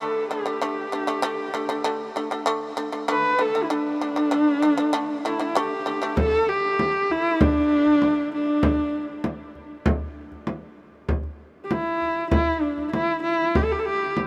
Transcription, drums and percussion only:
6.17 frame drum
6.33 frame drum
6.79 frame drum
7.10 frame drum
7.41 frame drum
7.86 frame drum
8.02 frame drum
8.63 frame drum
8.78 frame drum
9.24 frame drum
9.55 frame drum
9.86 frame drum
10.32 frame drum
10.47 frame drum
11.09 frame drum
11.23 frame drum
11.71 frame drum
12.02 frame drum
12.31 frame drum
12.78 frame drum
12.94 frame drum
13.55 frame drum
13.72 frame drum
14.17 frame drum

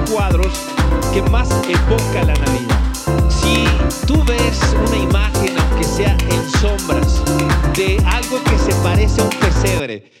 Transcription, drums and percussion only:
0.06 closed hi-hat, open hi-hat
0.19 kick, closed hi-hat
0.31 kick, closed hi-hat
0.43 finger snap
0.54 snare, closed hi-hat, open hi-hat
0.67 snare
0.78 kick, snare, clap, closed hi-hat
0.91 closed hi-hat
1.02 closed hi-hat, open hi-hat
1.16 closed hi-hat
1.26 kick, closed hi-hat
1.51 closed hi-hat, open hi-hat
1.63 finger snap, snare
1.74 kick, snare, clap, closed hi-hat
1.98 finger snap, closed hi-hat, open hi-hat
2.22 kick, closed hi-hat
2.35 finger snap
2.46 snare, closed hi-hat, open hi-hat
2.70 kick, snare, clap, closed hi-hat
2.83 snare
2.94 closed hi-hat, open hi-hat
3.07 closed hi-hat
3.18 kick, closed hi-hat
3.30 snare
3.43 closed hi-hat, open hi-hat
3.55 finger snap
3.66 kick, snare, clap, closed hi-hat
3.90 closed hi-hat, open hi-hat
4.03 kick, closed hi-hat
4.14 kick, closed hi-hat
4.27 finger snap
4.38 snare, closed hi-hat, open hi-hat
4.51 snare
4.62 kick, snare, clap, closed hi-hat
4.76 closed hi-hat
4.87 closed hi-hat, open hi-hat
4.99 closed hi-hat
5.10 kick, closed hi-hat, shaker
5.24 shaker
5.34 closed hi-hat, open hi-hat, shaker
5.47 finger snap, snare, shaker
5.58 kick, snare, clap, closed hi-hat, shaker
5.72 shaker
5.83 closed hi-hat, open hi-hat, shaker
5.96 shaker
6.06 kick, closed hi-hat, shaker
6.19 finger snap, shaker
6.31 snare, closed hi-hat, open hi-hat, shaker
6.44 shaker
6.54 kick, snare, clap, closed hi-hat, shaker
6.67 snare, shaker
6.79 closed hi-hat, open hi-hat, shaker
6.91 closed hi-hat, shaker
7.02 kick, closed hi-hat, shaker
7.15 snare, shaker
7.27 closed hi-hat, open hi-hat, shaker
7.39 finger snap, shaker
7.50 kick, snare, clap, closed hi-hat, shaker
7.64 shaker
7.75 finger snap, closed hi-hat, open hi-hat, shaker
7.87 kick, closed hi-hat, shaker
7.98 kick, closed hi-hat, shaker
8.11 finger snap, shaker
8.22 snare, closed hi-hat, open hi-hat, shaker
8.35 snare, shaker
8.46 kick, snare, clap, closed hi-hat, shaker
8.58 closed hi-hat, shaker
8.71 closed hi-hat, open hi-hat, shaker
8.83 closed hi-hat, shaker
8.94 kick, closed hi-hat, shaker
9.08 shaker
9.19 closed hi-hat, open hi-hat, shaker
9.31 finger snap, snare, shaker
9.42 kick, snare, clap, closed hi-hat, shaker
9.56 shaker
9.66 closed hi-hat, open hi-hat, shaker

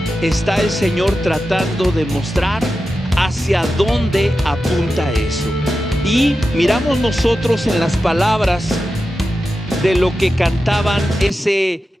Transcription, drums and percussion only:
0.06 closed hi-hat
0.31 kick, closed hi-hat
0.56 snare, closed hi-hat
0.82 closed hi-hat
1.07 kick, closed hi-hat
1.33 closed hi-hat
1.59 snare, closed hi-hat
1.84 kick, closed hi-hat
2.09 closed hi-hat
2.36 kick, closed hi-hat
2.61 snare, closed hi-hat
2.86 closed hi-hat
3.12 kick, closed hi-hat
3.39 closed hi-hat
3.63 snare, closed hi-hat
3.88 kick, closed hi-hat
4.13 closed hi-hat
4.39 kick, closed hi-hat
4.64 snare, closed hi-hat
4.90 closed hi-hat
5.15 kick, closed hi-hat
5.41 closed hi-hat
5.66 snare, closed hi-hat
5.92 kick, closed hi-hat
6.18 closed hi-hat
6.43 kick, closed hi-hat
6.68 snare, closed hi-hat
6.94 closed hi-hat
7.18 kick, closed hi-hat
7.44 closed hi-hat
7.69 snare, closed hi-hat
7.94 kick, closed hi-hat
8.19 closed hi-hat
8.44 kick, closed hi-hat
8.70 snare, closed hi-hat
8.95 closed hi-hat
9.20 kick, closed hi-hat
9.46 closed hi-hat
9.70 snare, closed hi-hat
9.95 kick, closed hi-hat
10.20 closed hi-hat
10.45 kick, closed hi-hat
10.72 snare
10.85 snare
10.98 snare
11.10 snare
11.21 kick, crash

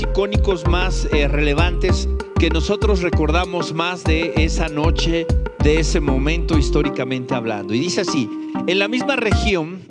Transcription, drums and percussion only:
0.04 cross-stick
0.34 kick, closed hi-hat
0.51 cross-stick
0.65 kick
0.82 cross-stick
0.96 closed hi-hat
1.13 cross-stick
1.58 kick, closed hi-hat
1.89 kick
2.20 cross-stick, closed hi-hat
2.36 kick
2.51 cross-stick
2.82 cross-stick, closed hi-hat
3.13 kick
3.44 closed hi-hat
3.60 cross-stick
4.06 kick, closed hi-hat
4.22 cross-stick
4.37 kick
4.68 closed hi-hat
4.84 kick
4.99 cross-stick
5.29 kick, closed hi-hat
5.46 cross-stick
5.60 kick
5.77 cross-stick
5.91 closed hi-hat
6.08 cross-stick
6.53 kick, closed hi-hat
9.31 kick, crash, shaker
9.48 shaker

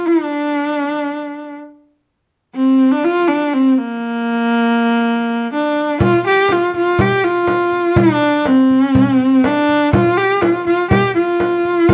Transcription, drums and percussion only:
6.00 frame drum
6.49 frame drum
6.74 frame drum
6.99 frame drum
7.24 frame drum
7.47 frame drum
7.72 frame drum
7.96 frame drum
8.45 frame drum
8.70 frame drum
8.95 frame drum
9.19 frame drum
9.44 frame drum
9.69 frame drum
9.93 frame drum
10.42 frame drum
10.67 frame drum
10.91 frame drum
11.16 frame drum
11.40 frame drum
11.65 frame drum
11.89 frame drum

